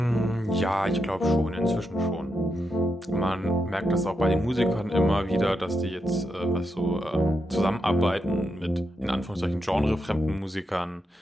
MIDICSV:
0, 0, Header, 1, 4, 480
1, 0, Start_track
1, 0, Tempo, 369686
1, 615, Time_signature, 2, 2, 24, 8
1, 13476, End_track
2, 0, Start_track
2, 0, Title_t, "French horn"
2, 0, Program_c, 0, 60
2, 145, Note_on_c, 0, 57, 62
2, 336, Note_off_c, 0, 57, 0
2, 617, Note_on_c, 0, 57, 77
2, 810, Note_off_c, 0, 57, 0
2, 1096, Note_on_c, 0, 57, 65
2, 1290, Note_off_c, 0, 57, 0
2, 1566, Note_on_c, 0, 58, 84
2, 1763, Note_off_c, 0, 58, 0
2, 2039, Note_on_c, 0, 58, 74
2, 2238, Note_off_c, 0, 58, 0
2, 2514, Note_on_c, 0, 57, 81
2, 2714, Note_off_c, 0, 57, 0
2, 3010, Note_on_c, 0, 57, 58
2, 3207, Note_off_c, 0, 57, 0
2, 3517, Note_on_c, 0, 57, 68
2, 3709, Note_off_c, 0, 57, 0
2, 4011, Note_on_c, 0, 57, 59
2, 4200, Note_off_c, 0, 57, 0
2, 4468, Note_on_c, 0, 57, 78
2, 4662, Note_off_c, 0, 57, 0
2, 4949, Note_on_c, 0, 57, 73
2, 5143, Note_off_c, 0, 57, 0
2, 5435, Note_on_c, 0, 58, 85
2, 5628, Note_off_c, 0, 58, 0
2, 5918, Note_on_c, 0, 58, 74
2, 6110, Note_off_c, 0, 58, 0
2, 6373, Note_on_c, 0, 58, 85
2, 6571, Note_off_c, 0, 58, 0
2, 6870, Note_on_c, 0, 58, 61
2, 7064, Note_off_c, 0, 58, 0
2, 7341, Note_on_c, 0, 57, 64
2, 7536, Note_off_c, 0, 57, 0
2, 7831, Note_on_c, 0, 57, 69
2, 8024, Note_off_c, 0, 57, 0
2, 8305, Note_on_c, 0, 57, 85
2, 8499, Note_off_c, 0, 57, 0
2, 8805, Note_on_c, 0, 57, 77
2, 8995, Note_off_c, 0, 57, 0
2, 9291, Note_on_c, 0, 58, 80
2, 9479, Note_off_c, 0, 58, 0
2, 9761, Note_on_c, 0, 58, 74
2, 9951, Note_off_c, 0, 58, 0
2, 10215, Note_on_c, 0, 57, 81
2, 10409, Note_off_c, 0, 57, 0
2, 10698, Note_on_c, 0, 57, 74
2, 10891, Note_off_c, 0, 57, 0
2, 13476, End_track
3, 0, Start_track
3, 0, Title_t, "Euphonium"
3, 0, Program_c, 1, 58
3, 139, Note_on_c, 1, 53, 59
3, 331, Note_off_c, 1, 53, 0
3, 608, Note_on_c, 1, 53, 80
3, 803, Note_off_c, 1, 53, 0
3, 1079, Note_on_c, 1, 53, 67
3, 1277, Note_off_c, 1, 53, 0
3, 1586, Note_on_c, 1, 54, 73
3, 1778, Note_off_c, 1, 54, 0
3, 2038, Note_on_c, 1, 54, 71
3, 2237, Note_off_c, 1, 54, 0
3, 2524, Note_on_c, 1, 53, 73
3, 2722, Note_off_c, 1, 53, 0
3, 3027, Note_on_c, 1, 53, 62
3, 3221, Note_off_c, 1, 53, 0
3, 3526, Note_on_c, 1, 53, 69
3, 3716, Note_off_c, 1, 53, 0
3, 3993, Note_on_c, 1, 53, 60
3, 4186, Note_off_c, 1, 53, 0
3, 4467, Note_on_c, 1, 53, 74
3, 4662, Note_off_c, 1, 53, 0
3, 4985, Note_on_c, 1, 53, 74
3, 5172, Note_off_c, 1, 53, 0
3, 5448, Note_on_c, 1, 54, 77
3, 5639, Note_off_c, 1, 54, 0
3, 5927, Note_on_c, 1, 54, 68
3, 6117, Note_off_c, 1, 54, 0
3, 6432, Note_on_c, 1, 54, 76
3, 6617, Note_off_c, 1, 54, 0
3, 6867, Note_on_c, 1, 54, 69
3, 7062, Note_off_c, 1, 54, 0
3, 7361, Note_on_c, 1, 53, 57
3, 7553, Note_off_c, 1, 53, 0
3, 7833, Note_on_c, 1, 53, 65
3, 8026, Note_off_c, 1, 53, 0
3, 8311, Note_on_c, 1, 53, 70
3, 8504, Note_off_c, 1, 53, 0
3, 8784, Note_on_c, 1, 53, 70
3, 8978, Note_off_c, 1, 53, 0
3, 9257, Note_on_c, 1, 54, 84
3, 9452, Note_off_c, 1, 54, 0
3, 9761, Note_on_c, 1, 54, 76
3, 9951, Note_off_c, 1, 54, 0
3, 10228, Note_on_c, 1, 53, 74
3, 10420, Note_off_c, 1, 53, 0
3, 10711, Note_on_c, 1, 53, 59
3, 10902, Note_off_c, 1, 53, 0
3, 13476, End_track
4, 0, Start_track
4, 0, Title_t, "Tuba"
4, 0, Program_c, 2, 58
4, 126, Note_on_c, 2, 36, 77
4, 394, Note_off_c, 2, 36, 0
4, 611, Note_on_c, 2, 41, 88
4, 878, Note_off_c, 2, 41, 0
4, 1097, Note_on_c, 2, 36, 78
4, 1363, Note_off_c, 2, 36, 0
4, 1599, Note_on_c, 2, 39, 101
4, 1860, Note_off_c, 2, 39, 0
4, 2050, Note_on_c, 2, 34, 86
4, 2320, Note_off_c, 2, 34, 0
4, 2535, Note_on_c, 2, 41, 90
4, 2672, Note_off_c, 2, 41, 0
4, 2803, Note_on_c, 2, 36, 69
4, 3014, Note_off_c, 2, 36, 0
4, 3044, Note_on_c, 2, 39, 73
4, 3255, Note_off_c, 2, 39, 0
4, 3275, Note_on_c, 2, 41, 78
4, 3491, Note_off_c, 2, 41, 0
4, 3516, Note_on_c, 2, 41, 96
4, 3780, Note_off_c, 2, 41, 0
4, 3992, Note_on_c, 2, 36, 77
4, 4257, Note_off_c, 2, 36, 0
4, 4456, Note_on_c, 2, 41, 101
4, 4726, Note_off_c, 2, 41, 0
4, 4949, Note_on_c, 2, 36, 77
4, 5216, Note_off_c, 2, 36, 0
4, 5434, Note_on_c, 2, 39, 105
4, 5699, Note_off_c, 2, 39, 0
4, 5921, Note_on_c, 2, 34, 82
4, 6185, Note_off_c, 2, 34, 0
4, 6391, Note_on_c, 2, 39, 110
4, 6657, Note_off_c, 2, 39, 0
4, 6885, Note_on_c, 2, 34, 85
4, 7147, Note_off_c, 2, 34, 0
4, 7363, Note_on_c, 2, 41, 95
4, 7625, Note_off_c, 2, 41, 0
4, 7841, Note_on_c, 2, 36, 75
4, 8104, Note_off_c, 2, 36, 0
4, 8308, Note_on_c, 2, 41, 99
4, 8574, Note_off_c, 2, 41, 0
4, 8792, Note_on_c, 2, 36, 81
4, 9057, Note_off_c, 2, 36, 0
4, 9255, Note_on_c, 2, 39, 113
4, 9524, Note_off_c, 2, 39, 0
4, 9739, Note_on_c, 2, 36, 82
4, 10006, Note_off_c, 2, 36, 0
4, 10207, Note_on_c, 2, 41, 114
4, 10477, Note_off_c, 2, 41, 0
4, 10698, Note_on_c, 2, 36, 89
4, 10964, Note_off_c, 2, 36, 0
4, 11174, Note_on_c, 2, 41, 99
4, 11440, Note_off_c, 2, 41, 0
4, 11666, Note_on_c, 2, 36, 84
4, 11928, Note_off_c, 2, 36, 0
4, 12145, Note_on_c, 2, 41, 90
4, 12406, Note_off_c, 2, 41, 0
4, 12610, Note_on_c, 2, 38, 108
4, 12875, Note_off_c, 2, 38, 0
4, 13096, Note_on_c, 2, 39, 95
4, 13358, Note_off_c, 2, 39, 0
4, 13476, End_track
0, 0, End_of_file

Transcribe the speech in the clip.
Hm, ja, ich glaube schon, inzwischen schon. Man merkt das auch bei den Musikern immer wieder, dass die jetzt äh, was so ähm, zusammenarbeiten mit in Anführungszeichen genrefremden Musikern.